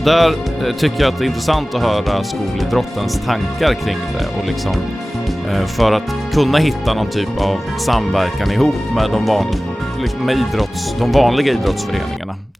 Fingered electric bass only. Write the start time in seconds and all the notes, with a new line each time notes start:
Already playing: A#1
0.21 G#1
0.47 A#1
0.87 A#2
1.00 F2
1.27 D#2
1.81 F2
2.07 A#2
2.48 A#1
2.61 A#1
3.01 A#2
3.14 G#2
3.41 C#2
3.81 D#2
4.07 C#2
4.21 A#1
4.48 G#1
4.74 A#1
5.14 A#2
5.27 F2
5.54 A#1
6.08 C#2
6.47 F2
6.61 G1
6.74 G#1
6.87 A#1
7.27 A#2
7.40 G#2
7.67 C#2
8.06 D#2
8.34 C#2
8.46 A#1
8.74 G#1
9.00 A#1
9.40 A#2
9.53 F2
9.80 A#1
10.34 C#2
10.74 F2
10.87 G1
11.01 G#1
11.14 A#1
11.54 A#2
11.67 G#2
11.94 C#2